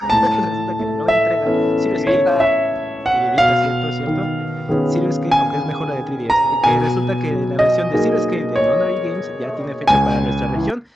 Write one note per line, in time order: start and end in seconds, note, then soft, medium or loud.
0.00 0.14 F3 soft
0.00 0.14 G#3 soft
0.00 0.14 C4 soft
0.00 0.14 G#4 soft
0.00 0.14 G#5 medium
0.00 0.14 A#5 medium
0.10 3.39 A2 soft
0.10 1.11 A5 medium
0.79 1.85 A3 soft
1.08 2.09 E5 medium
1.45 3.39 E3 soft
1.45 3.39 B3 soft
1.45 3.39 C#4 soft
1.45 3.39 A4 soft
2.07 2.42 C#5 medium
2.40 3.08 E5 medium
3.06 3.41 F#5 medium
3.38 6.62 B2 soft
3.38 5.34 F5 medium
4.07 4.67 D#3 soft
4.69 6.62 D#3 soft
4.69 6.62 B3 soft
4.69 6.63 C#4 soft
4.69 6.63 G#4 soft
5.31 6.32 G#5 medium
6.30 6.65 A#5 loud
6.64 9.86 B2 medium
6.64 7.62 G#5 medium
7.30 7.92 F#3 soft
7.59 8.57 D#5 medium
7.93 9.86 F#3 soft
7.93 9.86 A#3 soft
7.93 9.86 D#4 soft
7.93 9.87 G#4 soft
8.56 8.91 C#5 medium
9.87 10.70 C#2 medium
9.87 10.70 G#5 loud
10.54 10.70 E3 soft